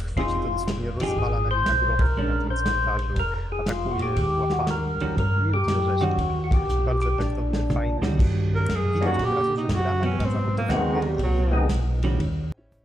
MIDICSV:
0, 0, Header, 1, 6, 480
1, 0, Start_track
1, 0, Tempo, 501253
1, 161, Time_signature, 4, 2, 24, 8
1, 11992, End_track
2, 0, Start_track
2, 0, Title_t, "Tonewheel organ"
2, 0, Program_c, 0, 16
2, 162, Note_on_c, 0, 65, 91
2, 607, Note_off_c, 0, 65, 0
2, 970, Note_on_c, 0, 67, 88
2, 1131, Note_off_c, 0, 67, 0
2, 1136, Note_on_c, 0, 68, 83
2, 1423, Note_off_c, 0, 68, 0
2, 1444, Note_on_c, 0, 72, 117
2, 1925, Note_on_c, 0, 70, 114
2, 1934, Note_off_c, 0, 72, 0
2, 2367, Note_off_c, 0, 70, 0
2, 2398, Note_on_c, 0, 72, 96
2, 2843, Note_off_c, 0, 72, 0
2, 3060, Note_on_c, 0, 70, 88
2, 3197, Note_off_c, 0, 70, 0
2, 3371, Note_on_c, 0, 68, 94
2, 3516, Note_off_c, 0, 68, 0
2, 3539, Note_on_c, 0, 65, 89
2, 3749, Note_on_c, 0, 66, 70
2, 3763, Note_off_c, 0, 65, 0
2, 3836, Note_off_c, 0, 66, 0
2, 3854, Note_on_c, 0, 67, 94
2, 4322, Note_on_c, 0, 66, 79
2, 4339, Note_off_c, 0, 67, 0
2, 4471, Note_off_c, 0, 66, 0
2, 4505, Note_on_c, 0, 70, 86
2, 4939, Note_off_c, 0, 70, 0
2, 4976, Note_on_c, 0, 70, 96
2, 5262, Note_off_c, 0, 70, 0
2, 5301, Note_on_c, 0, 67, 96
2, 5755, Note_on_c, 0, 66, 95
2, 5782, Note_off_c, 0, 67, 0
2, 6119, Note_off_c, 0, 66, 0
2, 6166, Note_on_c, 0, 66, 68
2, 6245, Note_off_c, 0, 66, 0
2, 6255, Note_on_c, 0, 67, 91
2, 6708, Note_off_c, 0, 67, 0
2, 6719, Note_on_c, 0, 67, 89
2, 6880, Note_on_c, 0, 62, 65
2, 6886, Note_off_c, 0, 67, 0
2, 7638, Note_off_c, 0, 62, 0
2, 8625, Note_on_c, 0, 55, 73
2, 8632, Note_on_c, 0, 58, 66
2, 8634, Note_on_c, 0, 61, 73
2, 8637, Note_on_c, 0, 63, 67
2, 8644, Note_on_c, 0, 66, 79
2, 8778, Note_off_c, 0, 55, 0
2, 8781, Note_off_c, 0, 58, 0
2, 8782, Note_off_c, 0, 61, 0
2, 8784, Note_off_c, 0, 63, 0
2, 8787, Note_off_c, 0, 66, 0
2, 10233, Note_on_c, 0, 59, 53
2, 10235, Note_on_c, 0, 56, 62
2, 10241, Note_on_c, 0, 60, 54
2, 10243, Note_on_c, 0, 66, 72
2, 10244, Note_on_c, 0, 63, 59
2, 10522, Note_off_c, 0, 59, 0
2, 10523, Note_off_c, 0, 56, 0
2, 10526, Note_off_c, 0, 60, 0
2, 10527, Note_off_c, 0, 66, 0
2, 10528, Note_off_c, 0, 63, 0
2, 11025, Note_on_c, 0, 59, 57
2, 11027, Note_on_c, 0, 56, 65
2, 11031, Note_on_c, 0, 60, 59
2, 11039, Note_on_c, 0, 63, 57
2, 11043, Note_on_c, 0, 68, 70
2, 11179, Note_off_c, 0, 59, 0
2, 11180, Note_off_c, 0, 56, 0
2, 11182, Note_off_c, 0, 60, 0
2, 11186, Note_off_c, 0, 63, 0
2, 11188, Note_off_c, 0, 68, 0
2, 11992, End_track
3, 0, Start_track
3, 0, Title_t, "Tenor saxophone"
3, 0, Program_c, 1, 66
3, 8188, Note_on_c, 1, 70, 93
3, 8387, Note_on_c, 1, 68, 84
3, 8401, Note_off_c, 1, 70, 0
3, 8678, Note_on_c, 1, 66, 95
3, 8693, Note_off_c, 1, 68, 0
3, 8853, Note_on_c, 1, 67, 101
3, 8867, Note_off_c, 1, 66, 0
3, 9143, Note_off_c, 1, 67, 0
3, 9160, Note_on_c, 1, 63, 74
3, 9331, Note_on_c, 1, 66, 93
3, 9345, Note_off_c, 1, 63, 0
3, 9615, Note_off_c, 1, 66, 0
3, 9621, Note_on_c, 1, 61, 83
3, 9815, Note_on_c, 1, 60, 72
3, 9829, Note_off_c, 1, 61, 0
3, 10105, Note_off_c, 1, 60, 0
3, 10126, Note_on_c, 1, 58, 86
3, 10306, Note_on_c, 1, 56, 77
3, 10320, Note_off_c, 1, 58, 0
3, 10581, Note_on_c, 1, 55, 79
3, 10595, Note_off_c, 1, 56, 0
3, 10733, Note_off_c, 1, 55, 0
3, 10756, Note_on_c, 1, 54, 76
3, 11187, Note_off_c, 1, 54, 0
3, 11992, End_track
4, 0, Start_track
4, 0, Title_t, "Hollow-body jazz guitar"
4, 0, Program_c, 2, 26
4, 166, Note_on_c, 2, 53, 55
4, 169, Note_on_c, 2, 60, 61
4, 174, Note_on_c, 2, 63, 57
4, 178, Note_on_c, 2, 68, 60
4, 448, Note_off_c, 2, 53, 0
4, 450, Note_off_c, 2, 60, 0
4, 452, Note_off_c, 2, 63, 0
4, 454, Note_off_c, 2, 68, 0
4, 971, Note_on_c, 2, 53, 56
4, 984, Note_on_c, 2, 63, 52
4, 986, Note_on_c, 2, 60, 52
4, 989, Note_on_c, 2, 68, 56
4, 1111, Note_off_c, 2, 53, 0
4, 1117, Note_off_c, 2, 63, 0
4, 1119, Note_off_c, 2, 60, 0
4, 1120, Note_off_c, 2, 68, 0
4, 2080, Note_on_c, 2, 56, 54
4, 2092, Note_on_c, 2, 62, 63
4, 2093, Note_on_c, 2, 61, 62
4, 2365, Note_off_c, 2, 56, 0
4, 2371, Note_off_c, 2, 61, 0
4, 2371, Note_off_c, 2, 62, 0
4, 4799, Note_on_c, 2, 51, 52
4, 4802, Note_on_c, 2, 55, 57
4, 4805, Note_on_c, 2, 61, 58
4, 4809, Note_on_c, 2, 66, 55
4, 4944, Note_off_c, 2, 51, 0
4, 4946, Note_off_c, 2, 55, 0
4, 4947, Note_off_c, 2, 61, 0
4, 4949, Note_off_c, 2, 66, 0
4, 5761, Note_on_c, 2, 51, 65
4, 5761, Note_on_c, 2, 55, 69
4, 5770, Note_on_c, 2, 61, 68
4, 5775, Note_on_c, 2, 66, 72
4, 5905, Note_off_c, 2, 51, 0
4, 5905, Note_off_c, 2, 55, 0
4, 5910, Note_off_c, 2, 61, 0
4, 5912, Note_off_c, 2, 66, 0
4, 7677, Note_on_c, 2, 51, 51
4, 7681, Note_on_c, 2, 55, 60
4, 7690, Note_on_c, 2, 61, 54
4, 7693, Note_on_c, 2, 66, 60
4, 8287, Note_off_c, 2, 51, 0
4, 8290, Note_off_c, 2, 55, 0
4, 8294, Note_off_c, 2, 61, 0
4, 8296, Note_off_c, 2, 66, 0
4, 9603, Note_on_c, 2, 54, 64
4, 9610, Note_on_c, 2, 59, 72
4, 9611, Note_on_c, 2, 60, 78
4, 10211, Note_off_c, 2, 54, 0
4, 10215, Note_off_c, 2, 59, 0
4, 10215, Note_off_c, 2, 60, 0
4, 10253, Note_on_c, 2, 54, 53
4, 10253, Note_on_c, 2, 60, 66
4, 10256, Note_on_c, 2, 59, 62
4, 10981, Note_off_c, 2, 54, 0
4, 10981, Note_off_c, 2, 60, 0
4, 10982, Note_off_c, 2, 59, 0
4, 11528, Note_on_c, 2, 55, 69
4, 11530, Note_on_c, 2, 51, 63
4, 11533, Note_on_c, 2, 61, 66
4, 11536, Note_on_c, 2, 66, 70
4, 11670, Note_off_c, 2, 55, 0
4, 11672, Note_off_c, 2, 51, 0
4, 11673, Note_off_c, 2, 61, 0
4, 11675, Note_off_c, 2, 66, 0
4, 11992, End_track
5, 0, Start_track
5, 0, Title_t, "Tonewheel organ"
5, 0, Program_c, 3, 16
5, 0, Note_on_c, 3, 28, 76
5, 122, Note_off_c, 3, 28, 0
5, 153, Note_on_c, 3, 29, 72
5, 915, Note_off_c, 3, 29, 0
5, 947, Note_on_c, 3, 29, 34
5, 1031, Note_off_c, 3, 29, 0
5, 1112, Note_on_c, 3, 32, 82
5, 1562, Note_off_c, 3, 32, 0
5, 1585, Note_on_c, 3, 35, 74
5, 2038, Note_off_c, 3, 35, 0
5, 2068, Note_on_c, 3, 34, 77
5, 2995, Note_off_c, 3, 34, 0
5, 3023, Note_on_c, 3, 29, 85
5, 3789, Note_off_c, 3, 29, 0
5, 3820, Note_on_c, 3, 46, 75
5, 3979, Note_off_c, 3, 46, 0
5, 3987, Note_on_c, 3, 39, 78
5, 4751, Note_off_c, 3, 39, 0
5, 4803, Note_on_c, 3, 39, 40
5, 4883, Note_off_c, 3, 39, 0
5, 4949, Note_on_c, 3, 43, 92
5, 5400, Note_off_c, 3, 43, 0
5, 5424, Note_on_c, 3, 42, 81
5, 5877, Note_off_c, 3, 42, 0
5, 5911, Note_on_c, 3, 39, 85
5, 6361, Note_off_c, 3, 39, 0
5, 6398, Note_on_c, 3, 35, 70
5, 6845, Note_off_c, 3, 35, 0
5, 6881, Note_on_c, 3, 34, 83
5, 7638, Note_off_c, 3, 34, 0
5, 7669, Note_on_c, 3, 38, 66
5, 7824, Note_off_c, 3, 38, 0
5, 7842, Note_on_c, 3, 43, 74
5, 8306, Note_off_c, 3, 43, 0
5, 8315, Note_on_c, 3, 42, 82
5, 8783, Note_off_c, 3, 42, 0
5, 8801, Note_on_c, 3, 46, 79
5, 9266, Note_off_c, 3, 46, 0
5, 9272, Note_on_c, 3, 42, 81
5, 9742, Note_off_c, 3, 42, 0
5, 9753, Note_on_c, 3, 44, 75
5, 10223, Note_off_c, 3, 44, 0
5, 10228, Note_on_c, 3, 39, 83
5, 10701, Note_off_c, 3, 39, 0
5, 10714, Note_on_c, 3, 36, 84
5, 11183, Note_off_c, 3, 36, 0
5, 11192, Note_on_c, 3, 35, 94
5, 11663, Note_off_c, 3, 35, 0
5, 11673, Note_on_c, 3, 39, 80
5, 11992, Note_off_c, 3, 39, 0
5, 11992, End_track
6, 0, Start_track
6, 0, Title_t, "Drums"
6, 1, Note_on_c, 9, 51, 44
6, 96, Note_off_c, 9, 51, 0
6, 158, Note_on_c, 9, 36, 33
6, 165, Note_on_c, 9, 51, 53
6, 254, Note_off_c, 9, 36, 0
6, 261, Note_off_c, 9, 51, 0
6, 647, Note_on_c, 9, 38, 67
6, 649, Note_on_c, 9, 44, 56
6, 649, Note_on_c, 9, 51, 66
6, 743, Note_off_c, 9, 38, 0
6, 745, Note_off_c, 9, 44, 0
6, 745, Note_off_c, 9, 51, 0
6, 957, Note_on_c, 9, 51, 68
6, 1053, Note_off_c, 9, 51, 0
6, 1116, Note_on_c, 9, 36, 31
6, 1212, Note_off_c, 9, 36, 0
6, 1589, Note_on_c, 9, 38, 69
6, 1591, Note_on_c, 9, 44, 61
6, 1591, Note_on_c, 9, 51, 69
6, 1685, Note_off_c, 9, 38, 0
6, 1687, Note_off_c, 9, 44, 0
6, 1687, Note_off_c, 9, 51, 0
6, 1906, Note_on_c, 9, 51, 69
6, 1908, Note_on_c, 9, 36, 86
6, 2002, Note_off_c, 9, 51, 0
6, 2003, Note_off_c, 9, 36, 0
6, 2543, Note_on_c, 9, 38, 69
6, 2545, Note_on_c, 9, 44, 58
6, 2545, Note_on_c, 9, 51, 62
6, 2639, Note_off_c, 9, 38, 0
6, 2640, Note_off_c, 9, 44, 0
6, 2640, Note_off_c, 9, 51, 0
6, 2861, Note_on_c, 9, 51, 46
6, 2957, Note_off_c, 9, 51, 0
6, 3027, Note_on_c, 9, 51, 59
6, 3028, Note_on_c, 9, 36, 30
6, 3123, Note_off_c, 9, 51, 0
6, 3124, Note_off_c, 9, 36, 0
6, 3507, Note_on_c, 9, 38, 67
6, 3509, Note_on_c, 9, 44, 52
6, 3509, Note_on_c, 9, 51, 69
6, 3603, Note_off_c, 9, 38, 0
6, 3605, Note_off_c, 9, 44, 0
6, 3605, Note_off_c, 9, 51, 0
6, 3823, Note_on_c, 9, 51, 44
6, 3919, Note_off_c, 9, 51, 0
6, 3988, Note_on_c, 9, 51, 67
6, 3989, Note_on_c, 9, 36, 33
6, 4084, Note_off_c, 9, 51, 0
6, 4085, Note_off_c, 9, 36, 0
6, 4305, Note_on_c, 9, 38, 46
6, 4401, Note_off_c, 9, 38, 0
6, 4471, Note_on_c, 9, 38, 60
6, 4473, Note_on_c, 9, 44, 54
6, 4473, Note_on_c, 9, 51, 61
6, 4567, Note_off_c, 9, 38, 0
6, 4569, Note_off_c, 9, 44, 0
6, 4569, Note_off_c, 9, 51, 0
6, 4791, Note_on_c, 9, 51, 44
6, 4887, Note_off_c, 9, 51, 0
6, 4953, Note_on_c, 9, 36, 32
6, 4959, Note_on_c, 9, 51, 59
6, 5049, Note_off_c, 9, 36, 0
6, 5055, Note_off_c, 9, 51, 0
6, 5439, Note_on_c, 9, 38, 71
6, 5441, Note_on_c, 9, 44, 57
6, 5441, Note_on_c, 9, 51, 67
6, 5535, Note_off_c, 9, 38, 0
6, 5537, Note_off_c, 9, 44, 0
6, 5537, Note_off_c, 9, 51, 0
6, 5753, Note_on_c, 9, 51, 45
6, 5849, Note_off_c, 9, 51, 0
6, 5916, Note_on_c, 9, 36, 35
6, 5922, Note_on_c, 9, 51, 61
6, 6012, Note_off_c, 9, 36, 0
6, 6018, Note_off_c, 9, 51, 0
6, 6235, Note_on_c, 9, 36, 82
6, 6243, Note_on_c, 9, 51, 72
6, 6331, Note_off_c, 9, 36, 0
6, 6339, Note_off_c, 9, 51, 0
6, 6404, Note_on_c, 9, 44, 63
6, 6500, Note_off_c, 9, 44, 0
6, 6726, Note_on_c, 9, 51, 43
6, 6821, Note_off_c, 9, 51, 0
6, 6892, Note_on_c, 9, 38, 44
6, 6988, Note_off_c, 9, 38, 0
6, 7214, Note_on_c, 9, 38, 66
6, 7310, Note_off_c, 9, 38, 0
6, 7374, Note_on_c, 9, 48, 68
6, 7376, Note_on_c, 9, 44, 55
6, 7470, Note_off_c, 9, 48, 0
6, 7472, Note_off_c, 9, 44, 0
6, 7690, Note_on_c, 9, 38, 82
6, 7785, Note_off_c, 9, 38, 0
6, 7845, Note_on_c, 9, 36, 70
6, 7849, Note_on_c, 9, 49, 75
6, 7940, Note_off_c, 9, 36, 0
6, 7945, Note_off_c, 9, 49, 0
6, 8322, Note_on_c, 9, 36, 17
6, 8324, Note_on_c, 9, 38, 63
6, 8326, Note_on_c, 9, 44, 45
6, 8326, Note_on_c, 9, 51, 58
6, 8417, Note_off_c, 9, 36, 0
6, 8420, Note_off_c, 9, 38, 0
6, 8422, Note_off_c, 9, 44, 0
6, 8422, Note_off_c, 9, 51, 0
6, 8641, Note_on_c, 9, 51, 45
6, 8736, Note_off_c, 9, 51, 0
6, 8800, Note_on_c, 9, 36, 19
6, 8802, Note_on_c, 9, 51, 60
6, 8896, Note_off_c, 9, 36, 0
6, 8898, Note_off_c, 9, 51, 0
6, 9280, Note_on_c, 9, 36, 19
6, 9280, Note_on_c, 9, 38, 68
6, 9282, Note_on_c, 9, 44, 55
6, 9282, Note_on_c, 9, 51, 73
6, 9376, Note_off_c, 9, 36, 0
6, 9376, Note_off_c, 9, 38, 0
6, 9378, Note_off_c, 9, 44, 0
6, 9378, Note_off_c, 9, 51, 0
6, 9603, Note_on_c, 9, 51, 42
6, 9699, Note_off_c, 9, 51, 0
6, 9759, Note_on_c, 9, 36, 25
6, 9768, Note_on_c, 9, 51, 68
6, 9855, Note_off_c, 9, 36, 0
6, 9864, Note_off_c, 9, 51, 0
6, 10236, Note_on_c, 9, 36, 19
6, 10243, Note_on_c, 9, 38, 62
6, 10245, Note_on_c, 9, 44, 55
6, 10245, Note_on_c, 9, 51, 58
6, 10332, Note_off_c, 9, 36, 0
6, 10338, Note_off_c, 9, 38, 0
6, 10340, Note_off_c, 9, 44, 0
6, 10340, Note_off_c, 9, 51, 0
6, 10553, Note_on_c, 9, 51, 44
6, 10649, Note_off_c, 9, 51, 0
6, 10713, Note_on_c, 9, 36, 24
6, 10718, Note_on_c, 9, 51, 57
6, 10809, Note_off_c, 9, 36, 0
6, 10814, Note_off_c, 9, 51, 0
6, 11195, Note_on_c, 9, 36, 19
6, 11196, Note_on_c, 9, 38, 66
6, 11198, Note_on_c, 9, 44, 63
6, 11198, Note_on_c, 9, 51, 70
6, 11291, Note_off_c, 9, 36, 0
6, 11291, Note_off_c, 9, 38, 0
6, 11293, Note_off_c, 9, 44, 0
6, 11293, Note_off_c, 9, 51, 0
6, 11516, Note_on_c, 9, 51, 47
6, 11612, Note_off_c, 9, 51, 0
6, 11675, Note_on_c, 9, 36, 27
6, 11682, Note_on_c, 9, 51, 55
6, 11770, Note_off_c, 9, 36, 0
6, 11777, Note_off_c, 9, 51, 0
6, 11992, End_track
0, 0, End_of_file